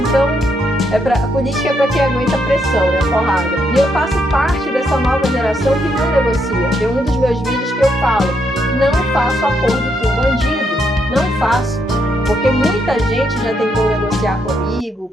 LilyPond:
<<
  \new Staff \with { instrumentName = "Synth bell" } { \time 4/4 \key bes \mixolydian \tempo 4 = 81 <bes'' d'''>8 r16 <aes'' c'''>16 r8 <g'' bes''>8. r16 <aes'' c'''>16 r16 <bes'' d'''>16 r16 <g'' bes''>16 r16 | <bes'' d'''>8 r16 <aes'' c'''>16 r8 <g'' bes''>8. r16 <aes'' c'''>16 r4 r16 | <dis''' b'''>8 r16 <aes'' b''>16 r8 <fis'' ais''>8. r16 <aes'' b''>16 r16 <b'' dis'''>16 r16 <dis''' fis'''>16 r16 | <c''' ees'''>8 r16 <aes'' c'''>16 r8 <g'' bes''>8. r16 <aes'' c'''>16 r4 r16 |
<bes'' d'''>8 r16 <aes'' c'''>16 r8 <g'' bes''>8. r16 <g'' bes''>16 r16 <aes'' c'''>16 r16 <bes'' d'''>16 r16 | }
  \new Staff \with { instrumentName = "Trumpet" } { \time 4/4 \key bes \mixolydian bes'8 bes'4 r8 d''8 c''8 c''4 | bes'4 g'4 g'4 bes'8 aes'8 | ais'8 ais'4 r8 b'8 des''8 des''4 | c''4 f''4 ees''4 c''8 r8 |
bes'4. bes'8 aes'4. r8 | }
  \new Staff \with { instrumentName = "Tine electric piano" } { \time 4/4 \key bes \mixolydian <aes d' f' bes'>4. r2 <aes d' f' bes'>8 | <g d' ees' bes'>4. r2 <g d' ees' f'>8 | <fis b dis' ais'>4. r2 <fis b dis' des''>8 | <aes ees' g' c''>4. r2 <aes ees' g' d''>8 |
<aes d' f' bes'>4. r2 <aes d' f' bes'>8 | }
  \new Staff \with { instrumentName = "Nylon-string guitar" } { \time 4/4 \key bes \mixolydian <bes, f aes d'>2 <bes, f aes d'>4 <bes, f aes d'>4 | <bes d' g'>2 <ees bes d' g'>4 <ees bes d'>4 | <ais dis' fis'>2 <b, dis' fis'>4 <ais dis' fis'>4 | <c aes ees' g'>2 <c aes ees' g'>4 <c aes ees' g'>4 |
<bes, f aes d'>2 <bes, f aes d'>4 <bes, f aes d'>4 | }
  \new Staff \with { instrumentName = "Picked electric bass" } { \clef bass \time 4/4 \key bes \mixolydian bes,,8. aes,,8. aes,,8. r16 bes,,8 bes,,8 d,8 | ees,8. d,8. d,8. r16 ees,8 ees,8 aes,,8 | b,,8. ais,,8. ais,,8. r16 b,,8 b,,8 ais,,8 | c,8. bes,,8. bes,,8. r16 c,8 c,8 aes,,8 |
bes,,8. aes,,8. aes,,8. r16 bes,,8 bes,,8 d,8 | }
  \new DrumStaff \with { instrumentName = "Drums" } \drummode { \time 4/4 hh8 <hh bd>8 <hh sn>8 <hh bd>8 hh8 hh8 <hh sn>8 hh8 | <hh bd>8 hh8 <hh sn>8 <hh bd>16 bd16 <hh bd>8 hh16 bd16 <hh sn>8 <hho sn>8 | hh8 <hh bd>8 <hh sn>8 <hh bd>8 hh8 hh8 <hh sn>8 hh8 | <hh bd>8 hh8 <hh sn>8 <hh bd>16 bd16 <hh bd>8 hh16 bd16 <hh sn>8 <hh sn>8 |
hh8 <hh bd>8 <hh sn>8 <hh bd>8 hh8 hh8 <hh sn>8 hh8 | }
>>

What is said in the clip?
Então, é pra, a política é para quem aguenta pressão, né? Porrada. E eu faço parte dessa nova geração que não negocia. Tem um dos meus vídeos que eu falo: não faço acordo com bandido. Não faço. Porque muita gente já tentou negociar comigo,